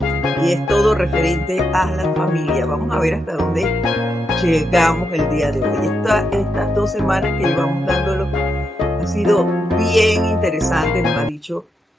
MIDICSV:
0, 0, Header, 1, 4, 480
1, 0, Start_track
1, 0, Key_signature, -5, "major"
1, 0, Tempo, 450789
1, 14, Time_signature, 4, 2, 24, 8
1, 12021, End_track
2, 0, Start_track
2, 0, Title_t, "Steel pan"
2, 0, Program_c, 0, 114
2, 26, Note_on_c, 0, 77, 93
2, 35, Note_on_c, 0, 68, 77
2, 249, Note_off_c, 0, 68, 0
2, 258, Note_on_c, 0, 72, 81
2, 260, Note_on_c, 0, 80, 100
2, 267, Note_off_c, 0, 77, 0
2, 704, Note_off_c, 0, 72, 0
2, 705, Note_off_c, 0, 80, 0
2, 721, Note_on_c, 0, 80, 104
2, 738, Note_on_c, 0, 72, 82
2, 1184, Note_off_c, 0, 72, 0
2, 1202, Note_on_c, 0, 77, 95
2, 1208, Note_on_c, 0, 68, 69
2, 1224, Note_off_c, 0, 80, 0
2, 1659, Note_off_c, 0, 68, 0
2, 1695, Note_on_c, 0, 75, 100
2, 1701, Note_on_c, 0, 66, 74
2, 1704, Note_off_c, 0, 77, 0
2, 2146, Note_off_c, 0, 66, 0
2, 2148, Note_off_c, 0, 75, 0
2, 2159, Note_on_c, 0, 66, 63
2, 2161, Note_on_c, 0, 75, 86
2, 2271, Note_off_c, 0, 66, 0
2, 2273, Note_off_c, 0, 75, 0
2, 2422, Note_on_c, 0, 73, 85
2, 2425, Note_on_c, 0, 65, 60
2, 2645, Note_off_c, 0, 65, 0
2, 2653, Note_on_c, 0, 66, 67
2, 2661, Note_on_c, 0, 75, 86
2, 2667, Note_off_c, 0, 73, 0
2, 3572, Note_off_c, 0, 66, 0
2, 3576, Note_off_c, 0, 75, 0
2, 3865, Note_on_c, 0, 77, 97
2, 3875, Note_on_c, 0, 70, 80
2, 3971, Note_off_c, 0, 77, 0
2, 3979, Note_off_c, 0, 70, 0
2, 4101, Note_on_c, 0, 80, 112
2, 4114, Note_on_c, 0, 72, 89
2, 4545, Note_off_c, 0, 80, 0
2, 4552, Note_off_c, 0, 72, 0
2, 4572, Note_on_c, 0, 80, 115
2, 4589, Note_on_c, 0, 72, 86
2, 5029, Note_off_c, 0, 72, 0
2, 5039, Note_on_c, 0, 77, 98
2, 5049, Note_on_c, 0, 68, 77
2, 5068, Note_off_c, 0, 80, 0
2, 5498, Note_off_c, 0, 68, 0
2, 5523, Note_on_c, 0, 75, 91
2, 5542, Note_off_c, 0, 77, 0
2, 5550, Note_on_c, 0, 68, 74
2, 5970, Note_off_c, 0, 75, 0
2, 5983, Note_on_c, 0, 75, 90
2, 5990, Note_off_c, 0, 68, 0
2, 6006, Note_on_c, 0, 66, 64
2, 6098, Note_off_c, 0, 75, 0
2, 6116, Note_off_c, 0, 66, 0
2, 6238, Note_on_c, 0, 73, 81
2, 6259, Note_on_c, 0, 68, 63
2, 6481, Note_off_c, 0, 68, 0
2, 6494, Note_off_c, 0, 73, 0
2, 6497, Note_on_c, 0, 75, 79
2, 6523, Note_on_c, 0, 66, 67
2, 6574, Note_off_c, 0, 75, 0
2, 6588, Note_off_c, 0, 66, 0
2, 6588, Note_on_c, 0, 75, 56
2, 6638, Note_off_c, 0, 75, 0
2, 6651, Note_on_c, 0, 75, 61
2, 6693, Note_off_c, 0, 75, 0
2, 6706, Note_on_c, 0, 75, 49
2, 6796, Note_off_c, 0, 75, 0
2, 6808, Note_on_c, 0, 75, 50
2, 6871, Note_off_c, 0, 75, 0
2, 6883, Note_on_c, 0, 75, 48
2, 6955, Note_off_c, 0, 75, 0
2, 6968, Note_on_c, 0, 75, 57
2, 7034, Note_off_c, 0, 75, 0
2, 7047, Note_on_c, 0, 75, 47
2, 7095, Note_off_c, 0, 75, 0
2, 7108, Note_on_c, 0, 75, 60
2, 7177, Note_off_c, 0, 75, 0
2, 7190, Note_on_c, 0, 75, 55
2, 7271, Note_off_c, 0, 75, 0
2, 7284, Note_on_c, 0, 75, 67
2, 7362, Note_off_c, 0, 75, 0
2, 7691, Note_on_c, 0, 77, 95
2, 7700, Note_on_c, 0, 68, 75
2, 7914, Note_on_c, 0, 72, 84
2, 7921, Note_off_c, 0, 68, 0
2, 7923, Note_on_c, 0, 80, 105
2, 7940, Note_off_c, 0, 77, 0
2, 8370, Note_off_c, 0, 72, 0
2, 8394, Note_off_c, 0, 80, 0
2, 8398, Note_on_c, 0, 72, 85
2, 8407, Note_on_c, 0, 80, 106
2, 8853, Note_off_c, 0, 72, 0
2, 8870, Note_on_c, 0, 68, 74
2, 8877, Note_on_c, 0, 77, 93
2, 8906, Note_off_c, 0, 80, 0
2, 9328, Note_off_c, 0, 68, 0
2, 9365, Note_on_c, 0, 69, 71
2, 9365, Note_on_c, 0, 75, 97
2, 9381, Note_off_c, 0, 77, 0
2, 9816, Note_off_c, 0, 69, 0
2, 9854, Note_on_c, 0, 66, 70
2, 9857, Note_off_c, 0, 75, 0
2, 9870, Note_on_c, 0, 75, 91
2, 10078, Note_off_c, 0, 66, 0
2, 10089, Note_on_c, 0, 65, 66
2, 10093, Note_on_c, 0, 73, 81
2, 10110, Note_off_c, 0, 75, 0
2, 10199, Note_off_c, 0, 65, 0
2, 10202, Note_off_c, 0, 73, 0
2, 10350, Note_on_c, 0, 75, 84
2, 10351, Note_on_c, 0, 66, 64
2, 10409, Note_off_c, 0, 75, 0
2, 10422, Note_off_c, 0, 66, 0
2, 10422, Note_on_c, 0, 75, 59
2, 10489, Note_off_c, 0, 75, 0
2, 10502, Note_on_c, 0, 75, 65
2, 10559, Note_off_c, 0, 75, 0
2, 10572, Note_on_c, 0, 75, 54
2, 10647, Note_off_c, 0, 75, 0
2, 10660, Note_on_c, 0, 75, 56
2, 10730, Note_off_c, 0, 75, 0
2, 10743, Note_on_c, 0, 75, 54
2, 10809, Note_off_c, 0, 75, 0
2, 10823, Note_on_c, 0, 75, 59
2, 10874, Note_off_c, 0, 75, 0
2, 10887, Note_on_c, 0, 75, 50
2, 10965, Note_off_c, 0, 75, 0
2, 10976, Note_on_c, 0, 75, 61
2, 11037, Note_off_c, 0, 75, 0
2, 11050, Note_on_c, 0, 75, 55
2, 11092, Note_off_c, 0, 75, 0
2, 11105, Note_on_c, 0, 75, 71
2, 11192, Note_off_c, 0, 75, 0
2, 11530, Note_on_c, 0, 70, 73
2, 11533, Note_on_c, 0, 77, 100
2, 11756, Note_off_c, 0, 70, 0
2, 11765, Note_on_c, 0, 80, 115
2, 11767, Note_on_c, 0, 72, 86
2, 11782, Note_off_c, 0, 77, 0
2, 12021, Note_off_c, 0, 72, 0
2, 12021, Note_off_c, 0, 80, 0
2, 12021, End_track
3, 0, Start_track
3, 0, Title_t, "Steel pan"
3, 0, Program_c, 1, 114
3, 244, Note_on_c, 1, 61, 73
3, 254, Note_on_c, 1, 65, 67
3, 262, Note_on_c, 1, 68, 77
3, 326, Note_off_c, 1, 61, 0
3, 331, Note_off_c, 1, 65, 0
3, 335, Note_off_c, 1, 68, 0
3, 373, Note_on_c, 1, 61, 66
3, 387, Note_on_c, 1, 65, 60
3, 391, Note_on_c, 1, 68, 77
3, 593, Note_off_c, 1, 61, 0
3, 600, Note_off_c, 1, 65, 0
3, 602, Note_off_c, 1, 68, 0
3, 735, Note_on_c, 1, 61, 76
3, 739, Note_on_c, 1, 65, 69
3, 743, Note_on_c, 1, 68, 80
3, 1026, Note_off_c, 1, 61, 0
3, 1028, Note_off_c, 1, 65, 0
3, 1031, Note_off_c, 1, 68, 0
3, 1206, Note_on_c, 1, 61, 72
3, 1207, Note_on_c, 1, 65, 67
3, 1214, Note_on_c, 1, 68, 83
3, 1502, Note_off_c, 1, 61, 0
3, 1503, Note_off_c, 1, 65, 0
3, 1506, Note_off_c, 1, 68, 0
3, 1679, Note_on_c, 1, 61, 76
3, 1685, Note_on_c, 1, 65, 65
3, 1694, Note_on_c, 1, 68, 78
3, 1928, Note_off_c, 1, 61, 0
3, 1931, Note_off_c, 1, 65, 0
3, 1936, Note_off_c, 1, 68, 0
3, 2168, Note_on_c, 1, 63, 70
3, 2169, Note_on_c, 1, 66, 65
3, 2178, Note_on_c, 1, 70, 78
3, 2248, Note_off_c, 1, 63, 0
3, 2249, Note_off_c, 1, 66, 0
3, 2253, Note_off_c, 1, 70, 0
3, 2288, Note_on_c, 1, 63, 67
3, 2295, Note_on_c, 1, 66, 64
3, 2301, Note_on_c, 1, 70, 81
3, 2510, Note_off_c, 1, 63, 0
3, 2514, Note_off_c, 1, 66, 0
3, 2517, Note_off_c, 1, 70, 0
3, 2633, Note_on_c, 1, 63, 82
3, 2639, Note_on_c, 1, 66, 74
3, 2648, Note_on_c, 1, 70, 90
3, 2935, Note_off_c, 1, 63, 0
3, 2939, Note_off_c, 1, 66, 0
3, 2943, Note_off_c, 1, 70, 0
3, 3114, Note_on_c, 1, 63, 78
3, 3121, Note_on_c, 1, 66, 63
3, 3126, Note_on_c, 1, 70, 83
3, 3416, Note_off_c, 1, 63, 0
3, 3419, Note_off_c, 1, 66, 0
3, 3422, Note_off_c, 1, 70, 0
3, 3606, Note_on_c, 1, 63, 85
3, 3611, Note_on_c, 1, 66, 82
3, 3612, Note_on_c, 1, 70, 92
3, 3851, Note_off_c, 1, 63, 0
3, 3854, Note_off_c, 1, 66, 0
3, 3855, Note_off_c, 1, 70, 0
3, 4084, Note_on_c, 1, 61, 79
3, 4085, Note_on_c, 1, 65, 66
3, 4093, Note_on_c, 1, 70, 79
3, 4166, Note_off_c, 1, 61, 0
3, 4167, Note_off_c, 1, 65, 0
3, 4171, Note_off_c, 1, 70, 0
3, 4211, Note_on_c, 1, 61, 71
3, 4217, Note_on_c, 1, 65, 65
3, 4223, Note_on_c, 1, 70, 79
3, 4432, Note_off_c, 1, 61, 0
3, 4435, Note_off_c, 1, 65, 0
3, 4438, Note_off_c, 1, 70, 0
3, 4565, Note_on_c, 1, 61, 78
3, 4571, Note_on_c, 1, 70, 90
3, 4575, Note_on_c, 1, 65, 73
3, 4861, Note_off_c, 1, 61, 0
3, 4864, Note_off_c, 1, 70, 0
3, 4866, Note_off_c, 1, 65, 0
3, 5043, Note_on_c, 1, 61, 68
3, 5052, Note_on_c, 1, 65, 67
3, 5055, Note_on_c, 1, 70, 84
3, 5340, Note_off_c, 1, 61, 0
3, 5345, Note_off_c, 1, 65, 0
3, 5346, Note_off_c, 1, 70, 0
3, 5522, Note_on_c, 1, 61, 73
3, 5530, Note_on_c, 1, 65, 63
3, 5535, Note_on_c, 1, 70, 79
3, 5769, Note_off_c, 1, 61, 0
3, 5773, Note_off_c, 1, 65, 0
3, 5776, Note_off_c, 1, 70, 0
3, 6009, Note_on_c, 1, 63, 69
3, 6010, Note_on_c, 1, 61, 71
3, 6016, Note_on_c, 1, 68, 75
3, 6089, Note_off_c, 1, 61, 0
3, 6089, Note_off_c, 1, 63, 0
3, 6092, Note_off_c, 1, 68, 0
3, 6130, Note_on_c, 1, 61, 69
3, 6138, Note_on_c, 1, 63, 63
3, 6146, Note_on_c, 1, 68, 74
3, 6351, Note_off_c, 1, 61, 0
3, 6355, Note_off_c, 1, 63, 0
3, 6359, Note_off_c, 1, 68, 0
3, 6477, Note_on_c, 1, 61, 75
3, 6483, Note_on_c, 1, 63, 68
3, 6486, Note_on_c, 1, 68, 89
3, 6726, Note_off_c, 1, 61, 0
3, 6729, Note_off_c, 1, 63, 0
3, 6731, Note_off_c, 1, 68, 0
3, 6963, Note_on_c, 1, 60, 70
3, 6968, Note_on_c, 1, 63, 66
3, 6975, Note_on_c, 1, 68, 76
3, 7260, Note_off_c, 1, 60, 0
3, 7262, Note_off_c, 1, 63, 0
3, 7266, Note_off_c, 1, 68, 0
3, 7448, Note_on_c, 1, 60, 71
3, 7448, Note_on_c, 1, 63, 62
3, 7457, Note_on_c, 1, 68, 73
3, 7692, Note_off_c, 1, 60, 0
3, 7692, Note_off_c, 1, 63, 0
3, 7696, Note_off_c, 1, 68, 0
3, 7918, Note_on_c, 1, 61, 68
3, 7921, Note_on_c, 1, 65, 67
3, 7931, Note_on_c, 1, 68, 83
3, 8003, Note_off_c, 1, 61, 0
3, 8004, Note_off_c, 1, 65, 0
3, 8009, Note_off_c, 1, 68, 0
3, 8054, Note_on_c, 1, 61, 70
3, 8066, Note_on_c, 1, 65, 65
3, 8068, Note_on_c, 1, 68, 74
3, 8273, Note_off_c, 1, 61, 0
3, 8279, Note_off_c, 1, 65, 0
3, 8280, Note_off_c, 1, 68, 0
3, 8414, Note_on_c, 1, 61, 72
3, 8422, Note_on_c, 1, 65, 70
3, 8424, Note_on_c, 1, 68, 88
3, 8705, Note_off_c, 1, 61, 0
3, 8709, Note_off_c, 1, 65, 0
3, 8710, Note_off_c, 1, 68, 0
3, 8894, Note_on_c, 1, 61, 73
3, 8902, Note_on_c, 1, 65, 68
3, 8910, Note_on_c, 1, 68, 79
3, 9185, Note_off_c, 1, 61, 0
3, 9189, Note_off_c, 1, 65, 0
3, 9194, Note_off_c, 1, 68, 0
3, 9378, Note_on_c, 1, 61, 70
3, 9382, Note_on_c, 1, 65, 66
3, 9387, Note_on_c, 1, 68, 77
3, 9617, Note_off_c, 1, 61, 0
3, 9619, Note_off_c, 1, 65, 0
3, 9622, Note_off_c, 1, 68, 0
3, 9845, Note_on_c, 1, 60, 73
3, 9849, Note_on_c, 1, 65, 66
3, 9851, Note_on_c, 1, 69, 79
3, 9926, Note_off_c, 1, 60, 0
3, 9929, Note_off_c, 1, 65, 0
3, 9929, Note_off_c, 1, 69, 0
3, 9986, Note_on_c, 1, 60, 72
3, 9987, Note_on_c, 1, 65, 61
3, 9997, Note_on_c, 1, 69, 77
3, 10199, Note_off_c, 1, 60, 0
3, 10199, Note_off_c, 1, 65, 0
3, 10204, Note_off_c, 1, 69, 0
3, 10330, Note_on_c, 1, 60, 76
3, 10338, Note_on_c, 1, 65, 75
3, 10341, Note_on_c, 1, 69, 89
3, 10624, Note_off_c, 1, 60, 0
3, 10628, Note_off_c, 1, 65, 0
3, 10629, Note_off_c, 1, 69, 0
3, 10811, Note_on_c, 1, 60, 74
3, 10815, Note_on_c, 1, 65, 64
3, 10825, Note_on_c, 1, 69, 85
3, 11104, Note_off_c, 1, 60, 0
3, 11106, Note_off_c, 1, 65, 0
3, 11111, Note_off_c, 1, 69, 0
3, 11299, Note_on_c, 1, 60, 77
3, 11303, Note_on_c, 1, 65, 69
3, 11311, Note_on_c, 1, 69, 79
3, 11538, Note_off_c, 1, 60, 0
3, 11539, Note_off_c, 1, 65, 0
3, 11544, Note_off_c, 1, 69, 0
3, 11765, Note_on_c, 1, 61, 76
3, 11776, Note_on_c, 1, 65, 65
3, 11779, Note_on_c, 1, 70, 83
3, 11847, Note_off_c, 1, 61, 0
3, 11852, Note_off_c, 1, 65, 0
3, 11854, Note_off_c, 1, 70, 0
3, 11887, Note_on_c, 1, 61, 73
3, 11896, Note_on_c, 1, 70, 74
3, 11897, Note_on_c, 1, 65, 64
3, 12021, Note_off_c, 1, 61, 0
3, 12021, Note_off_c, 1, 65, 0
3, 12021, Note_off_c, 1, 70, 0
3, 12021, End_track
4, 0, Start_track
4, 0, Title_t, "Fingered electric bass"
4, 0, Program_c, 2, 33
4, 3, Note_on_c, 2, 37, 91
4, 202, Note_off_c, 2, 37, 0
4, 251, Note_on_c, 2, 49, 92
4, 355, Note_off_c, 2, 49, 0
4, 388, Note_on_c, 2, 49, 92
4, 671, Note_off_c, 2, 49, 0
4, 739, Note_on_c, 2, 37, 92
4, 1513, Note_off_c, 2, 37, 0
4, 1695, Note_on_c, 2, 37, 91
4, 1889, Note_off_c, 2, 37, 0
4, 1940, Note_on_c, 2, 39, 91
4, 2132, Note_off_c, 2, 39, 0
4, 2177, Note_on_c, 2, 51, 94
4, 2279, Note_off_c, 2, 51, 0
4, 2300, Note_on_c, 2, 51, 96
4, 2587, Note_off_c, 2, 51, 0
4, 2644, Note_on_c, 2, 39, 90
4, 3424, Note_off_c, 2, 39, 0
4, 3616, Note_on_c, 2, 41, 90
4, 3810, Note_off_c, 2, 41, 0
4, 3860, Note_on_c, 2, 34, 94
4, 4052, Note_off_c, 2, 34, 0
4, 4083, Note_on_c, 2, 46, 95
4, 4190, Note_off_c, 2, 46, 0
4, 4217, Note_on_c, 2, 46, 90
4, 4505, Note_off_c, 2, 46, 0
4, 4568, Note_on_c, 2, 34, 88
4, 5346, Note_off_c, 2, 34, 0
4, 5527, Note_on_c, 2, 34, 89
4, 5724, Note_off_c, 2, 34, 0
4, 5777, Note_on_c, 2, 32, 96
4, 5970, Note_off_c, 2, 32, 0
4, 6016, Note_on_c, 2, 44, 92
4, 6118, Note_off_c, 2, 44, 0
4, 6153, Note_on_c, 2, 44, 90
4, 6434, Note_off_c, 2, 44, 0
4, 6499, Note_on_c, 2, 32, 88
4, 6691, Note_off_c, 2, 32, 0
4, 6729, Note_on_c, 2, 32, 104
4, 7313, Note_off_c, 2, 32, 0
4, 7443, Note_on_c, 2, 32, 84
4, 7642, Note_off_c, 2, 32, 0
4, 7693, Note_on_c, 2, 37, 90
4, 7888, Note_off_c, 2, 37, 0
4, 7933, Note_on_c, 2, 49, 90
4, 8036, Note_off_c, 2, 49, 0
4, 8064, Note_on_c, 2, 49, 90
4, 8348, Note_off_c, 2, 49, 0
4, 8399, Note_on_c, 2, 37, 89
4, 9180, Note_off_c, 2, 37, 0
4, 9383, Note_on_c, 2, 37, 96
4, 9574, Note_off_c, 2, 37, 0
4, 9613, Note_on_c, 2, 41, 96
4, 9808, Note_off_c, 2, 41, 0
4, 9847, Note_on_c, 2, 53, 92
4, 9953, Note_off_c, 2, 53, 0
4, 9979, Note_on_c, 2, 53, 92
4, 10265, Note_off_c, 2, 53, 0
4, 10335, Note_on_c, 2, 41, 97
4, 11110, Note_off_c, 2, 41, 0
4, 11293, Note_on_c, 2, 36, 93
4, 11488, Note_off_c, 2, 36, 0
4, 11541, Note_on_c, 2, 34, 97
4, 11733, Note_off_c, 2, 34, 0
4, 11759, Note_on_c, 2, 46, 99
4, 11868, Note_off_c, 2, 46, 0
4, 11880, Note_on_c, 2, 46, 94
4, 12021, Note_off_c, 2, 46, 0
4, 12021, End_track
0, 0, End_of_file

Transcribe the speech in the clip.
Y es todo referente a la familia. Vamos a ver hasta dónde llegamos el día de hoy. estas dos semanas que llevamos dándolo ha sido bien interesante, nos ha dicho